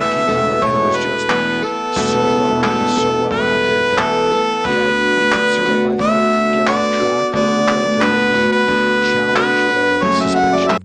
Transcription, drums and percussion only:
0.29 tambourine
0.62 kick
0.96 tambourine
1.30 clap
1.63 tambourine
1.96 kick
2.30 tambourine
2.63 clap
2.97 tambourine
3.31 kick
3.64 tambourine
3.98 clap
4.31 tambourine
4.65 kick
4.98 tambourine
5.32 clap
5.66 tambourine
5.99 kick
6.33 tambourine
6.67 clap
7.00 tambourine
7.34 kick
7.68 clap, tambourine
8.02 clap
8.35 tambourine
8.68 kick
9.02 tambourine
9.36 clap
9.69 tambourine
10.02 kick
10.36 tambourine
10.70 clap

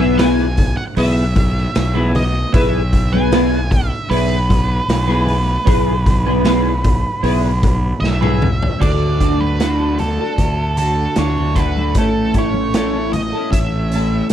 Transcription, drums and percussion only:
0.00 high conga
0.19 snare, open hi-hat
0.39 snare
0.57 kick, open hi-hat, low conga
0.97 open hi-hat
1.36 kick, open hi-hat, high conga
1.58 snare
1.75 snare, open hi-hat
1.95 high conga
2.15 open hi-hat, low conga
2.54 kick, open hi-hat
2.93 kick, open hi-hat
3.14 high conga
3.32 snare, open hi-hat
3.53 snare
3.71 kick, open hi-hat, low conga
4.11 open hi-hat
4.50 kick, open hi-hat, high conga
4.89 snare, open hi-hat
5.08 high conga
5.27 open hi-hat, low conga
5.67 kick, open hi-hat, low conga
6.06 kick, open hi-hat, low conga
6.27 high conga
6.45 snare, open hi-hat
6.84 kick, open hi-hat, high conga, low conga
7.24 open hi-hat
7.63 kick, open hi-hat, high conga
8.04 snare
8.22 mid tom, high conga
8.42 mid tom, low conga
8.62 floor tom
8.82 kick, crash
9.21 kick, closed hi-hat
9.41 high conga
9.60 snare, closed hi-hat
9.98 closed hi-hat, high conga, low conga
10.38 kick, closed hi-hat
10.77 closed hi-hat
11.16 snare, closed hi-hat
11.38 low conga
11.56 kick, closed hi-hat, low conga
11.77 high conga
11.95 kick, closed hi-hat
12.34 kick, closed hi-hat
12.54 high conga
12.74 snare, closed hi-hat
13.13 closed hi-hat, high conga, low conga
13.53 kick, closed hi-hat
13.91 closed hi-hat
14.29 closed hi-hat

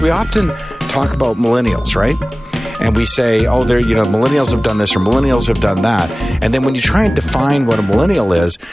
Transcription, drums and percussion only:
0.16 closed hi-hat, high bongo
0.38 closed hi-hat
0.48 high bongo, low conga, low woodblock
0.59 closed hi-hat
0.71 high bongo
0.81 snare, closed hi-hat
1.02 kick, closed hi-hat, high bongo, high conga, low woodblock
1.13 low conga
1.23 closed hi-hat, high bongo
1.46 closed hi-hat
1.58 high bongo
1.67 closed hi-hat, high conga
1.78 high bongo
1.89 closed hi-hat, high conga
2.10 closed hi-hat, high bongo
2.22 low conga, low woodblock
2.32 closed hi-hat, high bongo
2.53 snare, closed hi-hat
2.65 high bongo, low woodblock
2.75 closed hi-hat
2.86 kick, high bongo, low conga
2.96 closed hi-hat
3.18 closed hi-hat, high bongo
3.39 kick, closed hi-hat, high bongo, high conga
3.61 closed hi-hat
3.73 high bongo
3.83 closed hi-hat
3.94 high bongo, low conga, low woodblock
4.04 closed hi-hat
4.25 snare, closed hi-hat, high bongo
4.47 kick, closed hi-hat, high bongo, high conga, low woodblock
4.59 low conga
4.69 closed hi-hat
4.80 high bongo
4.91 closed hi-hat
5.01 high bongo
5.12 closed hi-hat, high conga
5.33 closed hi-hat, high bongo, high conga
5.55 closed hi-hat, high bongo
5.66 low conga, low woodblock
5.77 closed hi-hat
5.88 high bongo
5.99 snare, closed hi-hat
6.09 high bongo, low woodblock
6.20 closed hi-hat
6.31 kick, low conga
6.41 closed hi-hat, high bongo
6.62 closed hi-hat, high bongo, low woodblock
6.84 kick, closed hi-hat, high bongo, high conga
7.06 closed hi-hat, high bongo
7.28 closed hi-hat
7.39 high bongo, low conga, low woodblock
7.50 closed hi-hat
7.61 high bongo
7.71 snare, closed hi-hat
7.92 kick, closed hi-hat, high bongo, high conga, low woodblock
8.04 low conga
8.14 closed hi-hat, high bongo
8.36 closed hi-hat
8.47 high bongo

